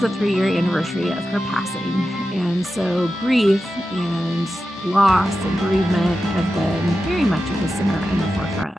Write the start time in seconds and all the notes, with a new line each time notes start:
Already playing: C3 G3 C4
0.00 D4 D5
0.19 C3 G3 C4
0.34 C3 G3 C4 E4 E5
0.52 C3 G3 C4
0.84 C3 G3 C4 F#4 F#5
1.00 C3 G3 C4 E4
1.04 E5
1.16 C3 G3 C4
1.34 C4 C5
1.49 C3 G3 C4
1.65 C3 G3 C4
1.82 C3 G3 C4
2.15 C3 G3 C4
2.31 D3 A3 D4
2.48 D3 A3 D4
2.65 D4 D5
2.81 D3 A3 D4
2.97 D3 A3 D4 E4 E5
3.13 D3 A3 D4
3.47 D3 A3 D4 F#4 F#5
3.63 D3 A3 D4 E4 E5
3.79 D3 A3 D4
3.98 D4 D5
4.12 D3 A3 D4
4.29 D3 A3 D4
4.45 D3 A3 D4
4.77 D3 A3 D4
4.93 D3 A3 D4
5.09 G1 G2 D3 G3, kick, crash
5.25 D4 D5, snare
5.33 kick
5.40 C2 G2 D3 G3, kick, crash
5.57 G1 G2 D3 G3 E4 E5, snare
5.74 G1 G2 D3 G3, kick, crash
5.90 G2, snare
6.06 G1 G2 D3 G3 F#4 F#5, kick, crash
6.22 G1 G2 D3 G3 E4 E5, snare
6.31 kick
6.38 G1 G2 D3 G3, kick, crash
6.54 G1 D4 D5, snare
6.63 kick
6.70 G1 G2 D3 G3, kick, crash
6.87 G1 G2 D3 G3, snare
7.03 D2 G2 D3 G3, kick, crash
7.22 snare
7.37 C2 C3 G3 C4, kick, crash
7.53 C2 C3 G3 C4, snare
7.62 kick
7.69 G1 G2 D3 G3, kick, crash
7.86 D4 D5, snare
7.94 kick
8.01 C2 G2 D3 G3 D4 D5, kick, crash
8.19 G1 G2 D3 G3 E4 E5, snare
8.35 G1 G2 D3 G3, kick, crash
8.53 G2, snare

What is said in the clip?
the three year anniversary of her passing. And so grief and loss and bereavement have been very much at the center and the forefront